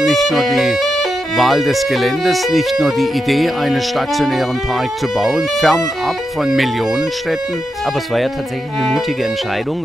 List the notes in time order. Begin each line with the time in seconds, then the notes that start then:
0.08 D5
0.32 B3
0.58 C#5
0.82 D5
1.05 F#4
1.26 E4
1.50 B4
1.73 C#5
1.96 G4
2.18 F#4
2.43 B4
2.66 C#5
2.90 A#4
3.12 B3
4.08 D4
4.31 F#4
4.55 G4
4.78 A4
5.01 B4
5.24 C#5
5.48 D5
5.71 E5
5.94 F#4
6.18 B4
6.40 C#5
6.63 A4
6.84 C#5
7.07 B4
7.30 C#5
7.53 B4
7.75 G#4
7.98 E4
8.22 C#4
8.45 B3
8.70 A3
8.96 B4
9.20 C#5
9.42 F#4